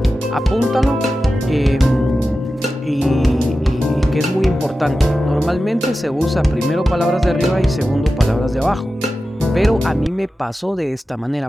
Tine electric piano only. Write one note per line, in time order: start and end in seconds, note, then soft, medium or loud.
0.00 0.61 A2 medium
0.00 0.61 A3 medium
0.00 0.62 C4 medium
0.00 0.62 G4 medium
0.00 1.82 A4 medium
0.00 1.82 B4 loud
0.00 0.50 C5 medium
0.61 1.54 A2 medium
0.61 1.54 A3 medium
0.61 1.55 C4 medium
0.61 1.55 G4 medium
0.61 1.55 C5 medium
1.80 2.74 C3 medium
1.80 2.74 A#3 medium
1.80 2.75 D4 medium
1.80 2.75 D#4 medium
1.80 2.75 C5 loud
3.01 3.66 C3 medium
3.01 3.66 A#3 medium
3.01 3.66 D4 medium
3.01 3.66 D#4 medium
3.01 3.10 F#4 medium
3.09 3.70 G4 loud
3.80 4.74 C3 medium
3.80 4.74 A#3 medium
3.80 4.74 D4 medium
3.80 4.75 D#4 medium
3.80 4.22 C5 medium
4.45 4.61 C5 medium
4.45 4.60 F5 medium
4.62 4.84 D5 medium
4.62 4.84 G5 medium
4.86 5.24 A#4 soft
4.86 5.23 D#5 medium
5.00 5.94 D3 medium
5.00 5.94 A3 medium
5.00 5.94 E4 medium
5.00 5.95 F4 medium
5.00 5.95 C5 loud
6.20 6.85 D3 medium
6.20 6.86 A3 medium
6.20 6.86 E4 medium
6.20 6.86 F4 medium
6.20 6.86 C5 medium
7.00 7.94 D3 medium
7.00 7.94 A3 medium
7.00 7.94 E4 medium
7.00 7.95 F4 medium
7.00 7.95 D5 medium
8.21 9.14 A2 medium
8.21 9.15 A3 medium
8.21 9.15 C4 medium
8.21 9.15 G4 medium
8.21 9.15 B4 medium
9.40 10.05 A2 medium
9.40 10.06 A3 medium
9.40 10.06 C4 medium
9.40 10.06 G4 medium
9.40 10.06 B4 medium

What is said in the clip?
apúntalo Em, y, y, que es muy importante. Normalmente se usa primero palabras de arriba y segundo palabras de abajo. Pero a mí me pasó de esta manera.